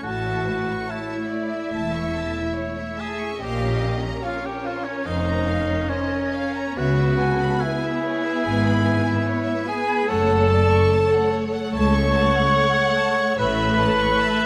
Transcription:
0.03 A1 A2 A3 E4 F#4 A4 C#5 F#5 A5
0.27 E5
0.46 B4 A5
0.71 C#6
0.86 E4 C#5 E5 A5
0.90 E4
1.11 E5
1.27 D5
1.32 C#5
1.50 E5
1.71 E1 E2 E5 A5
1.95 C#6
2.14 A5
2.36 E5
2.55 C#5
2.78 E5
2.97 G#4 E5 G#5 A5
3.17 C#6
3.38 A#1 A#2 C#4 G4 A#4 C5 D#5 F5 G5
3.43 G4
3.60 C#5
3.81 F5
4.02 A#5
4.22 F4 C#5 F5
4.45 G4 C#5 G5
4.62 F4 C5 F5
4.84 C#4 C#5
5.05 F1 F2 D#4 C5 D#5 F5
5.25 A#5
5.48 F5
5.67 C#5
5.89 C#4 C5 C#5 D#5
6.10 C#5
6.33 C#5 F5
6.56 A#5
6.77 C#2 C#3 B3 F#4 B4 C#5 E5 F#5
6.99 E5
7.19 A4 G#5
7.40 B5
7.60 E4 G#4 E5 G#5
7.83 E5
8.04 C#5
8.24 E5
8.44 G#1 G#2 G#5
8.66 B5
8.85 G#5
9.07 E5
9.26 C#5
9.45 E5
9.66 G#4 B4 G#5
9.86 B5
10.08 F#1 F#2 A3 A4 C#5 F#5 A5
10.28 F#5
10.50 D5 A5
10.70 C#6
10.90 C#5 A5
11.13 F#5
11.33 C#5
11.53 F#5
11.73 C#2 A4 C#5 A5 C#6
11.95 C#6
12.13 F#5 A5
12.33 F#5
12.55 C#5
12.74 F#5
12.97 A5
13.16 C#6
13.37 A1 A2 A3 A4 B4 C#5 E5 B5
13.57 E5
13.78 C#5 A5
14.00 C#6
14.20 E5 A5
14.40 E5

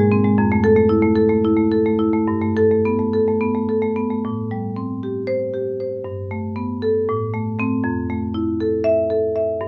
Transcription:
Already playing: G#2 G#3
0.12 C4
0.24 G#3
0.38 F2
0.52 A3
0.64 A4
0.77 A3
0.89 E4
1.02 A3
1.16 A4
1.29 A3
1.45 E4
1.57 A3
1.72 A4
1.86 A3
1.99 E4
2.13 A3
2.28 G2
2.42 A3
2.57 A4
2.71 A3
2.85 B3
2.99 A3
3.13 A4
3.28 A3
3.41 B3
3.55 A3
3.69 A4
3.82 A3
3.96 B3
4.10 A3
4.25 A2
4.51 G3
4.76 C4
5.03 G4
5.27 C5
5.54 G4
5.80 C5
6.04 G2
6.31 A3
6.56 B3
6.82 A4
7.09 A2
7.34 A3
7.59 A3 C4
7.84 F2
8.10 A3
8.34 E4
8.61 A4
8.84 E5
9.10 A4
9.36 E5
9.61 G2

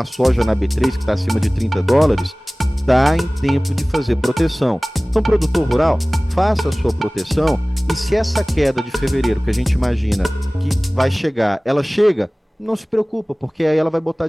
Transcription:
0.13 shaker
0.25 C#2, kick, open hi-hat, shaker
0.41 low woodblock, shaker
0.71 open hi-hat, shaker
0.84 kick, cross-stick, open hi-hat, low woodblock, shaker
1.01 shaker
1.13 F#2
1.30 open hi-hat, low woodblock, shaker
1.43 kick, open hi-hat, shaker
1.60 shaker
1.72 low woodblock
1.88 cross-stick, open hi-hat, shaker
2.01 kick, open hi-hat, shaker
2.18 low woodblock, shaker
2.47 open hi-hat, shaker
2.60 C#2, kick, open hi-hat, low woodblock, shaker
2.77 shaker
3.06 open hi-hat, low woodblock, shaker
3.19 kick, cross-stick, open hi-hat, shaker
3.36 shaker
3.49 F#2, low woodblock
3.65 open hi-hat, shaker
3.78 E2, kick, open hi-hat, shaker
3.94 low woodblock, shaker
4.07 C#2
4.24 cross-stick, open hi-hat, shaker
4.37 kick, open hi-hat, low woodblock, shaker
4.54 shaker
4.83 open hi-hat, low woodblock, shaker
4.96 B1, kick, open hi-hat, shaker
5.13 shaker
5.25 low woodblock
5.42 open hi-hat, shaker
5.54 kick, cross-stick, open hi-hat, shaker
5.71 low woodblock, shaker
5.84 D#2
6.00 open hi-hat, shaker
6.13 kick, open hi-hat, low woodblock, shaker
6.30 shaker
6.59 cross-stick, open hi-hat, low woodblock, shaker
6.72 kick, open hi-hat, shaker
6.89 shaker
7.01 low woodblock
7.18 open hi-hat, shaker
7.31 B1, kick, open hi-hat, shaker
7.47 open hi-hat, low woodblock, shaker
7.77 open hi-hat, shaker
7.90 kick, cross-stick, open hi-hat, low woodblock, shaker
8.06 open hi-hat, shaker
8.19 D#2
8.35 open hi-hat, low woodblock, shaker
8.48 D#2, kick, open hi-hat, shaker
8.65 open hi-hat, shaker
8.78 low woodblock
8.94 F#1, cross-stick, open hi-hat, shaker
9.07 B1, kick, open hi-hat, shaker
9.24 open hi-hat, low woodblock, shaker
9.53 open hi-hat, shaker
9.66 C#2, kick, open hi-hat, shaker
9.83 shaker
10.12 kick, open hi-hat, shaker
10.25 cross-stick, open hi-hat, shaker
10.42 shaker
10.54 F#2
10.71 kick, open hi-hat, shaker
10.84 open hi-hat, shaker
11.00 low woodblock, shaker

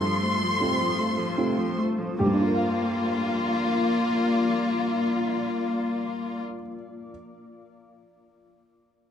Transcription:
Already playing: G2 A3 F4 A4 C5 C6
0.05 F3
0.23 A3
0.42 F3
0.59 C3 C4 F4 A4
0.79 F3
0.98 A3
1.18 F3
1.37 C3 C4 F4 A4
1.57 F3
1.78 A3
1.99 F3
2.19 G2 A#3 F4 G4 D5
2.26 G3
2.33 D4
2.41 F4
2.48 A#4
2.54 F5

